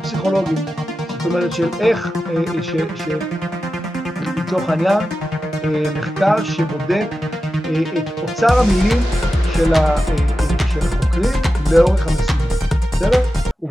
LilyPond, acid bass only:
\new Staff \with { instrumentName = "Acid bass" } { \clef bass \time 4/4 \key ees \mixolydian \tempo 4 = 142 ees16 ees16 bes16 ees16 ees16 bes16 ees16 ees16 bes16 ees16 g16 ees16 f16 ees16 ees16 d16 | f16 f16 g16 f16 f16 g16 f16 f16 g16 f16 f16 g16 f16 f16 g16 f16 | f16 g16 f16 f16 g16 f16 f16 g16 f16 f16 g16 f16 f16 g16 f16 f16 | f16 ees16 ees16 f16 ees16 ees16 f16 ees16 ees16 f16 ees16 ees16 f16 ees16 ees16 f16 |
ees16 ees16 f16 ees16 ees16 f16 ees16 ees16 f16 ees16 ees'16 ees'16 ees16 ees16 f16 ees16 | f16 f16 g16 f16 f16 g16 f16 f16 g16 f16 f16 g16 f16 f16 g16 f16 | f16 g16 f16 f16 g16 f16 f16 g16 f16 f16 g16 f16 f16 g16 f16 f16 | f16 ees16 ees16 f16 ees16 ees16 f16 ees16 ees16 f16 ees16 ees16 f16 ees16 ees16 f16 | }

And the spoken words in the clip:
פסיכולוגיים, זאת אומרת של איך, ש, ש, לצורך העניין, מחקר שבודק את אוצר המילים של, ה, של החוקרים לאורך המשימה, בסדר? הוא